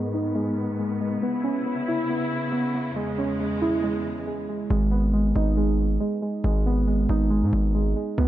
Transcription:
Already playing: G#2 D#3 G#3 B3
0.14 D#4
0.35 G#3
0.79 G#3
1.01 G#3
1.22 C#3 B3 E4
1.44 C#4
1.66 B3
1.88 E4
2.09 B3
2.52 B3
2.74 B3
2.96 E2 G#3
3.18 C#4
3.40 G#3
3.61 E4
3.83 G#3
4.27 G#3
4.49 G#3
4.70 G#1 G#3
4.91 B3
5.13 G#3
5.35 G#1 D#4
5.57 G#3
6.00 G#3
6.22 G#3
6.44 G#1 G#3
6.66 B3
6.87 G#3
7.09 G#1 D#4
7.30 G#3
7.43 G#2
7.53 G#1
7.75 G#3
7.96 G#3
8.18 C#2 B3

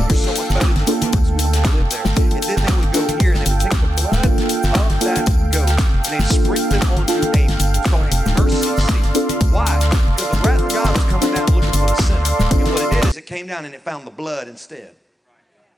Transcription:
Already playing: A4
0.09 G1 A#3 D4 F4 A4 F5 G5, kick, closed hi-hat, crash, tambourine, cabasa
0.24 snare, closed hi-hat, low conga
0.36 open hi-hat, tambourine, cabasa
0.50 G1, snare, cabasa
0.61 kick, snare, closed hi-hat, tambourine, high conga, cabasa
0.76 G1, snare, closed hi-hat, low conga
0.87 A#3 D4 F4 A4, open hi-hat, tambourine, cabasa
1.02 closed hi-hat, low conga, cabasa
1.13 D2, kick, closed hi-hat, tambourine, cabasa
1.28 high conga
1.39 open hi-hat, tambourine, cabasa
1.53 snare, closed hi-hat, cabasa
1.65 kick, cross-stick, snare, closed hi-hat, tambourine, cabasa
1.79 F1
1.90 snare, open hi-hat, tambourine, cabasa
2.05 G1, snare, high conga, cabasa
2.16 A#3 D4 F4 A4, kick, closed hi-hat, tambourine, cabasa
2.31 closed hi-hat, low conga
2.42 open hi-hat, tambourine, cabasa
2.56 G1, snare, cabasa
2.68 kick, snare, closed hi-hat, tambourine, high conga, cabasa
2.82 G1, closed hi-hat, low conga
2.93 A#3 D4 F4 A4, snare, open hi-hat, tambourine, cabasa
3.09 closed hi-hat, low conga, cabasa
3.20 kick, closed hi-hat, tambourine, cabasa
3.34 G1, snare, high conga
3.46 G1, open hi-hat, tambourine, cabasa
3.60 closed hi-hat, cabasa
3.71 D2, kick, cross-stick, snare, closed hi-hat, tambourine, cabasa
3.97 open hi-hat, tambourine, cabasa
4.12 D1, snare, high conga, cabasa
4.23 G1 A#3 D4 F4 A4, kick, closed hi-hat, tambourine, cabasa
4.38 snare, closed hi-hat, low conga
4.49 open hi-hat, tambourine, cabasa
4.63 G1, snare, cabasa
4.75 kick, snare, closed hi-hat, tambourine, high conga, cabasa
4.90 G1, snare, closed hi-hat, low conga
5.00 A#3 D4 F4 A4, open hi-hat, tambourine, cabasa
5.16 closed hi-hat, low conga, cabasa
5.26 D2, kick, closed hi-hat, tambourine, cabasa
5.41 high conga
5.53 open hi-hat, tambourine, cabasa
5.67 snare, closed hi-hat, cabasa
5.78 kick, cross-stick, snare, closed hi-hat, tambourine, cabasa
5.93 F1
6.04 snare, open hi-hat, tambourine, cabasa
6.19 G1, snare, high conga, cabasa
6.30 A#3 D4 F4 A4, kick, closed hi-hat, tambourine, cabasa
6.45 closed hi-hat, low conga
6.56 open hi-hat, tambourine, cabasa
6.71 G1, snare, closed hi-hat, cabasa
6.82 kick, snare, closed hi-hat, tambourine, high conga, cabasa
6.97 G1, closed hi-hat, low conga
7.07 A#3 D4 F4 A4, snare, open hi-hat, tambourine, cabasa
7.22 closed hi-hat, low conga, cabasa
7.34 kick, closed hi-hat, tambourine, cabasa
7.48 G1, snare, closed hi-hat, high conga
7.59 G1, open hi-hat, tambourine, cabasa
7.74 closed hi-hat, cabasa
7.85 kick, cross-stick, snare, closed hi-hat, tambourine, cabasa
8.00 G1
8.11 F1, open hi-hat, tambourine, cabasa
8.26 D1, snare, high conga, cabasa
8.37 G1 C4 D4 F4 A4 D5 C6, kick, closed hi-hat, tambourine, cabasa
8.51 snare, closed hi-hat, low conga
8.62 open hi-hat, tambourine, cabasa
8.77 G1, snare, cabasa
8.89 kick, snare, closed hi-hat, tambourine, high conga, cabasa
9.03 G1, snare, closed hi-hat, low conga
9.14 C4 D4 F4 A4, open hi-hat, tambourine, cabasa
9.29 closed hi-hat, low conga, cabasa
9.41 D2, kick, closed hi-hat, tambourine, cabasa
9.55 high conga
9.66 open hi-hat, tambourine, cabasa
9.81 snare, closed hi-hat, cabasa
9.92 kick, cross-stick, snare, closed hi-hat, tambourine, cabasa
9.94 snare
10.07 F1
10.18 snare, open hi-hat, tambourine, cabasa
10.33 G1, snare, high conga, cabasa
10.43 C4 D4 F4 A4, kick, closed hi-hat, tambourine, cabasa
10.58 closed hi-hat, low conga
10.70 open hi-hat, tambourine, cabasa
10.85 G1, snare, cabasa
10.95 kick, snare, closed hi-hat, tambourine, high conga, cabasa
11.10 G1, closed hi-hat, low conga
11.21 C4 D4 F4 A4, snare, open hi-hat, tambourine, cabasa
11.36 closed hi-hat, low conga, cabasa
11.48 kick, closed hi-hat, tambourine, cabasa
11.61 G1, snare, high conga
11.73 G1, open hi-hat, tambourine, cabasa
11.88 closed hi-hat, cabasa
11.98 D2, kick, cross-stick, snare, closed hi-hat, tambourine, cabasa
12.25 open hi-hat, tambourine, cabasa
12.39 D1, snare, high conga, cabasa
12.50 G1 C4 D4 F4 A4, kick, closed hi-hat, tambourine, cabasa
12.65 snare, closed hi-hat, low conga
12.77 open hi-hat, tambourine, cabasa
12.92 G1, snare, cabasa
13.02 kick, snare, closed hi-hat, tambourine, high conga, cabasa

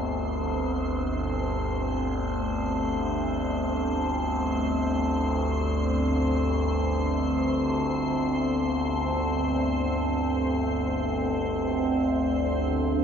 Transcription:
Already playing: G1 D2 C4 C5
12.69 G1 D2 C4 C5

